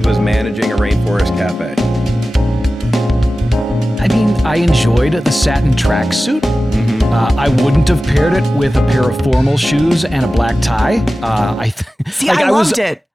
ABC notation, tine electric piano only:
X:1
M:4/4
L:1/8
Q:"Swing 16ths" 1/4=103
K:Bbm
V:1 name="Tine electric piano"
[A,CDA]2 [A,CDF]2 [A,CDF]2 [A,CDF]2 | [A,CDE]2 [A,CDF]2 [A,CDE]2 [A,CDF]2 | [A,CDF]2 [A,CDF]2 [A,CDE]2 [A,CDA]2 | [A,CDF]2 [A,CDF]2 [A,CDA]2 [A,CDA]2 |
z [A,CDF]2 [A,CDF]2 [A,CDF]2 [A,CDF] |]